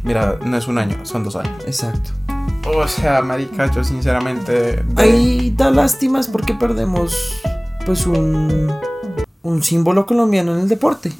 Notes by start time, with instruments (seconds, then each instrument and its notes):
Already playing: sub bass E1
0.06 ukulele G#4, cabasa
0.21 sub bass E1, ukulele B4, kick, mid tom, cabasa
0.41 ukulele G#4, cabasa
0.45 cabasa
0.52 cabasa
0.56 cabasa
0.63 cabasa
0.68 cabasa
0.76 mid tom, cabasa
0.90 ukulele E4, kick, cabasa
1.10 ukulele F#4, cabasa
1.26 cabasa
1.44 ukulele G#4, finger snap, kick, mid tom, cabasa
1.59 ukulele B4, cabasa
1.79 ukulele G#4, cabasa
1.94 sub bass F#1, kick, cabasa
2.14 cabasa
2.29 ukulele C#4, cabasa
2.48 ukulele E4, kick, cabasa
2.63 finger snap, cabasa
2.73 finger snap
2.82 ukulele F#4, finger snap, cabasa
2.90 finger snap
2.97 sub bass F#1, ukulele A#4, kick, mid tom, cabasa
3.17 ukulele F#4, cabasa
3.32 cabasa
3.51 mid tom, cabasa
3.62 cabasa
3.66 sub bass C#2, ukulele C#4, kick, cabasa
3.73 cabasa
3.86 ukulele E4, cabasa
4.01 sub bass C#2, cabasa
4.20 ukulele F#4, finger snap, cabasa
4.35 ukulele A#4, mid tom, cabasa
4.41 cabasa
4.46 cabasa
4.50 cabasa
4.55 ukulele F#4, cabasa
4.59 cabasa
4.63 cabasa
4.67 sub bass A1, cabasa
4.71 cabasa
4.90 cabasa
5.04 ukulele C#4, cabasa
5.07 cabasa
5.10 cabasa
5.13 cabasa
5.16 cabasa
5.19 cabasa
5.21 ukulele E4, kick, cabasa
5.24 cabasa
5.39 finger snap, cabasa
5.58 ukulele A4, cabasa
5.73 sub bass A1, ukulele B4, kick, mid tom, cabasa
5.93 ukulele A4, cabasa
6.09 cabasa
6.28 mid tom, cabasa
6.42 sub bass E1, ukulele C#4, kick, cabasa
6.62 sub bass E1, ukulele E4, cabasa
6.77 cabasa
6.96 ukulele A4, finger snap, kick, mid tom
7.11 ukulele B4, cabasa
7.31 ukulele A4, cabasa
7.44 sub bass E1, felt piano E5, kick, cabasa
7.66 cabasa
7.80 ukulele E4, cabasa
7.99 ukulele F#4, kick, cabasa
8.13 felt piano C#5, finger snap, cabasa
8.34 ukulele G#4, cabasa
8.49 sub bass E1, ukulele B4, kick, mid tom, cabasa
8.68 ukulele G#4, cabasa
8.82 felt piano B4, cabasa
9.03 mid tom, cabasa
9.17 sub bass B1, ukulele E4, felt piano A4, kick, cabasa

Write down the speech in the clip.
Mira, no es un año, son dos años. Exacto. O sea, marica, yo sinceramente. de- Ahí da lástimas porque perdemos pues un, un símbolo colombiano en el deporte.